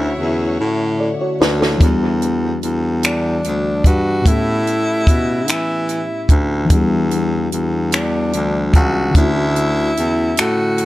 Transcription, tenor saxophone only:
Already playing: E4
3.06 D4
3.87 F#4
4.28 E4
5.51 E4
7.94 D4
8.77 F#4
9.17 E4
10.40 F#4

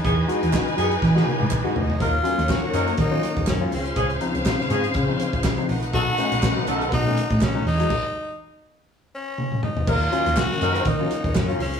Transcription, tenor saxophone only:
Already playing: B3
1.28 B3
1.78 D#4
2.01 F4
2.51 F#4
3.01 D#4
3.49 C#4
3.74 C#4
5.94 F#4
6.94 D#4
7.43 C#4
7.68 D#4
9.15 C#4
9.64 D#4
9.89 F4
10.38 F#4
10.88 D#4
11.37 C#4
11.62 C#4

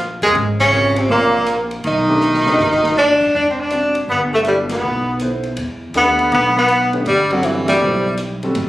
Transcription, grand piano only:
0.22 G#3 C#4 G4 A#4
0.72 C3 F4 A#4 C#5
2.09 A3 D4 G4 B4
2.47 A3 D4 G4 B4
3.71 C4 F#4 B4 D5
4.45 B2 E4 A4 B4
5.21 B3 E4 A4 C5
5.95 A3 D4 G4 A4
6.94 A3 D4 G4 B4
7.31 G3 C4 F#4 A4
7.81 B3 E4 A4 C5
8.43 G3 C4 F#4 A4

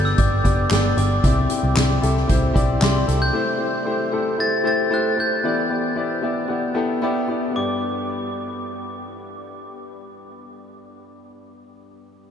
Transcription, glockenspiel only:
0.05 E6
0.18 D6
0.97 D6
2.83 C6
3.22 G6
4.40 A6
4.67 A6
4.94 F#6
5.20 G6
7.56 D6

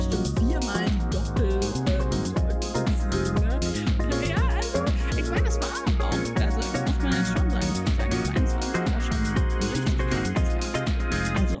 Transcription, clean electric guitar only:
0.00 D#4 F#4 C#5
0.25 muted clean electric guitar stroke
0.36 F#4 G#4 C5
0.75 F#4 G#4 C5
1.00 muted clean electric guitar stroke
1.36 F#4 G#4 C5
1.99 F#4 G#4 C5
2.25 muted clean electric guitar stroke
2.36 F4 G#4 D#5
2.74 F4 G#4 A#4
3.00 muted clean electric guitar stroke
3.36 F4 G#4 D#5
3.99 F4 G#4 D#5
4.11 G#4 A#4 C#5
4.74 G#4 A#4 C#5
5.00 muted clean electric guitar stroke
5.36 G#4 A#4 C#5
6.00 G#4 A#4 C#5
6.25 muted clean electric guitar stroke
6.36 D#4 F#4 C#5
6.74 D#4 F#4 C#5
7.00 muted clean electric guitar stroke
7.36 D#4 F#4 C#5
7.99 D#4 F#4 C#5
8.25 muted clean electric guitar stroke
8.36 F#4 G#4 C5
8.74 F#4 G#4 C5
9.00 muted clean electric guitar stroke
9.36 F#4 G#4 C5
9.99 F#4 G#4 C5
10.25 muted clean electric guitar stroke
10.36 F4 G#4 D#5
10.74 F4 G#4 D#5
10.99 muted clean electric guitar stroke
11.36 F4 G#4 D#5

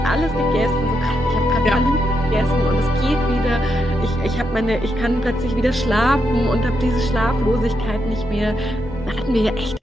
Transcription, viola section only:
Already playing: D4 B4
0.33 D4 B4
4.62 C4 A4
5.68 C4 A4
6.75 C4 A4
7.83 C4 A4
8.90 C4 A4

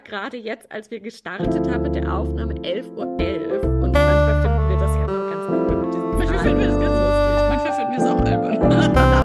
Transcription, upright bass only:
1.44 D2
3.19 E2
3.63 C2
3.94 D2
5.69 E2
6.12 F1
6.44 G1
8.19 A1
8.63 B1
8.94 C2

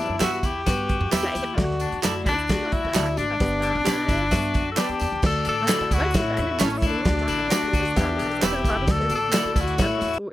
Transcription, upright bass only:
0.09 F#2
0.21 G2
0.43 E2
0.67 G2
1.01 F#2
1.13 E2
1.35 D#2
1.58 D2
1.92 E2
2.04 F#2
2.26 D2
2.73 F#2
2.84 E2
2.95 D2
3.18 G#1
3.40 G1
3.75 A1
3.86 B1
4.09 G1
4.33 G2
4.55 F#2
4.89 E2
5.01 E2
5.12 D#2
5.23 D2
5.46 A1
5.80 muted upright bass stroke
5.91 D2
6.15 A2
6.38 E2
6.60 A1
6.82 D#2
7.06 D2
7.28 A1
7.63 muted upright bass stroke
7.73 D2
7.97 E2
8.20 B1
8.43 E1
8.77 F#1
8.88 D2
9.10 A1
9.45 muted upright bass stroke
9.56 D2
9.79 A2
10.02 E2

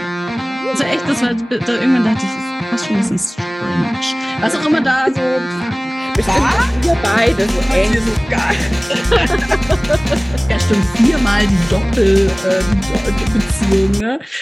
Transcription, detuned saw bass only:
6.15 F1
6.37 C2
7.05 F2
7.39 F1
7.49 F1
7.93 F1
8.16 C2
9.05 G#1
9.49 F1
9.71 F1
9.94 C2
10.60 F2
10.94 F1
11.05 F1
11.49 F1
11.71 C2
12.60 G#1
13.05 F1
13.27 F1
13.50 C2

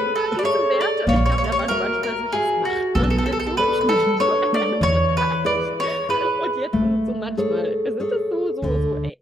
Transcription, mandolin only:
Already playing: B4
0.16 A4
0.39 D5
0.45 C#5
0.81 D5
1.09 C#5
1.16 C#5
1.26 C#5
1.32 C#5
1.38 C#5
1.44 C#5
1.52 C#5
1.59 C#5
1.68 A#4
2.03 A#4
2.32 G#4
2.65 F#4
2.95 A4
3.04 A4
3.10 A4
3.18 A4
3.26 A4
3.32 A4
3.40 A4
3.47 A4
3.57 B4
3.81 B4
3.89 A4
4.20 C#5
4.54 D5
4.83 C#5
5.17 B4
5.46 D5
5.80 C#5
6.10 B4

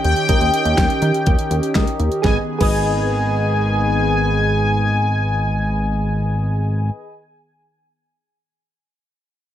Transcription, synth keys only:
Already playing: G4 A#4 D#5
0.29 G4 A#4 D#5
1.75 G4 A#4 D#5
2.22 G#4 B4
2.26 D#5
2.58 G#4 B4
2.62 D#5

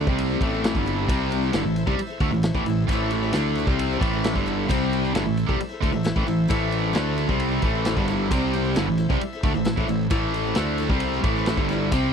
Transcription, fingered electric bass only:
0.07 C2
0.41 A1
0.75 G1
1.08 C2
1.53 G1
1.65 A1
1.87 C2
1.99 muted fingered electric bass stroke
2.20 D2
2.31 A1
2.54 A1
2.64 A1
2.88 A1
3.33 D2
3.67 C2
4.01 A1
4.36 G1
4.70 C2
5.14 G1
5.25 A1
5.49 C2
5.61 muted fingered electric bass stroke
5.83 D2
5.92 A1
6.16 A1
6.28 A1
6.50 A1
6.95 D2
7.29 C2
7.63 A1
7.96 G1
8.31 C2
8.76 G1
8.88 A1
9.10 C2
9.21 muted fingered electric bass stroke
9.43 D2
9.56 A1
9.77 A1
9.89 A1
10.11 A1
10.56 D2
10.89 C2
11.24 A1
11.57 G1
11.92 C2

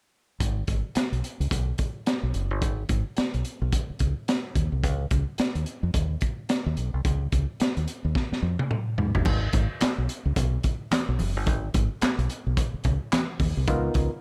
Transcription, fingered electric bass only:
0.40 G#1
0.68 G#1
0.96 muted fingered electric bass stroke
1.12 B1
1.40 C#2
1.51 B1
2.23 B1
2.34 F#1
2.51 G1
2.62 G#1
2.89 G#1
3.18 muted fingered electric bass stroke
3.34 B1
3.62 B1
3.90 muted fingered electric bass stroke
4.00 C#2
4.55 D#2
4.72 C2
4.84 C#2
5.11 C#2
5.39 muted fingered electric bass stroke
5.55 D#2
5.83 F2
5.94 D#2
6.66 D#2
6.77 B1
6.94 C2
7.05 C#2
7.32 C#2
7.61 muted fingered electric bass stroke
7.77 D#2
8.05 D#2
8.32 muted fingered electric bass stroke
8.42 F2
8.98 G#2
9.15 G1
9.26 G#1
9.53 G#1
9.82 muted fingered electric bass stroke
9.98 B1
10.25 C#2
10.36 B1
11.09 B1
11.20 F#1
11.36 G1
11.47 G#1
11.75 G#1
12.02 muted fingered electric bass stroke
12.18 B1
12.47 B1
12.74 muted fingered electric bass stroke
12.85 C#2
13.40 D#2
13.57 C2
13.68 C#2
13.95 C#2

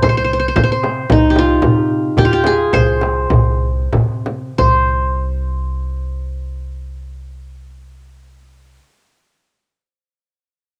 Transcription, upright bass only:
0.04 C2
0.57 C3
1.10 C2
1.63 C3
2.17 D#2
2.74 C2
3.33 C2
3.94 C3
4.59 C2

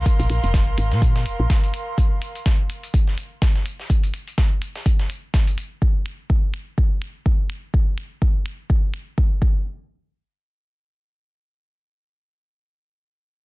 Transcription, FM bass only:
0.19 A#1
0.30 A#1
0.44 F1
0.68 A#1
0.78 G#1
0.92 A#2
1.26 F1
1.40 A#1

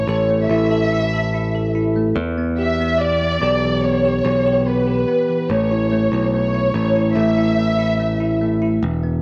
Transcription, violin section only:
Already playing: C#5
0.49 E5
2.60 E5
3.01 D5
3.84 C#5
4.68 B4
5.50 C#5
6.33 C#5
7.16 E5

